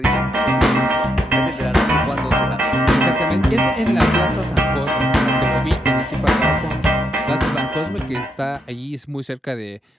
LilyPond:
<<
  \new Staff \with { instrumentName = "Clean electric guitar" } { \time 4/4 \key c \minor \tempo 4 = 106 <bes ees' g' c''>16 r16 <bes ees' g' c''>16 <bes ees' g' c''>16 r16 <bes ees' g' c''>16 <bes ees' g' c''>16 r8 <bes ees' g' c''>16 r8. <bes ees' g' c''>16 r8 | <bes ees' g' c''>16 r16 <bes ees' g' c''>16 <bes ees' g' c''>16 r16 <bes ees' g' c''>16 <bes ees' g' c''>16 r8 <bes ees' g' c''>16 r8. <bes ees' g' c''>16 r8 | <bes ees' g' c''>16 r16 <bes ees' g' c''>16 <bes ees' g' c''>16 r16 <bes ees' g' c''>16 <bes ees' g' c''>16 r8 <bes ees' g' c''>16 r8. <bes ees' g' c''>16 r8 | <bes ees' g' c''>16 r16 <bes ees' g' c''>16 <bes ees' g' c''>16 r16 <bes ees' g' c''>16 <bes ees' g' c''>16 r8 <bes ees' g' c''>16 r8. <bes ees' g' c''>16 r8 | }
  \new Staff \with { instrumentName = "Fingered electric bass" } { \clef bass \time 4/4 \key c \minor c,8 r16 c16 c8 r16 c,16 r16 c16 r16 c,16 r16 ees,16 bes,,16 b,,16 | c,8 r16 c16 c8 r16 g,16 c8 r16 bes,16 ees,8 b,,8 | c,8 r16 c16 c8 c,8 r16 c16 r16 c,16 r16 ees,16 bes,,16 b,,16 | c,8 r16 c16 r8. g,16 c8 r16 bes,16 ees,8 b,,8 | }
  \new DrumStaff \with { instrumentName = "Drums" } \drummode { \time 4/4 <hh bd>8 <hho sn>16 hh16 <hc hh bd sn>8 hho16 hh16 <hh bd>8 hho16 hh16 <hc hh bd sn>8 hho16 hh16 | <hh bd>8 <hho sn>16 hh16 <hc hh bd sn>8 hho16 hh16 <hh bd>8 hho16 hh16 <hc hh bd sn>8 hho16 hh16 | <hh bd>8 <hho sn>16 hh16 <hc hh bd sn>8 hho16 hh16 <hh bd>8 hho16 hh16 <hc hh bd sn>8 hho16 hh16 | <hh bd>8 <hho sn>16 hh16 <hc hh bd sn>8 hho16 hh16 <hh bd>8 hho16 hh16 <hc hh bd sn>8 hho16 hh16 | }
>>